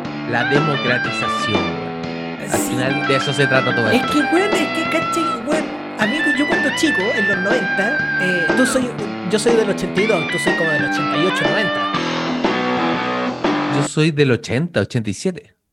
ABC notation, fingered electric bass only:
X:1
M:4/4
L:1/8
Q:"Swing" 1/4=121
K:Em
V:1 name="Fingered electric bass" clef=bass
D,, D,, A,, D,, A,, D,, E,,2- | E,, D,, G,, G,,4- G,, | E,,, E,,, B,,, E,,, B,,, E,,, G,,,2- | G,,, E,,, A,,,3 _B,,, G,,,2 |
D,, D,, A,, D,, A,, D,, E,,2- | E,, D,, G,, G,,4- G,, | E,,, E,,, B,,, E,,, B,,, E,,, G,,,2 |]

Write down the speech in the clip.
la democratización, weón. Al final de eso se trata todo esto. Es que, weón, es que, ¿cachai? Weón, a mí, yo cuando chico, en los 90, eh, tú soy, yo soy del 82, tú soy como del 88, 90. Yo soy del 80, 87.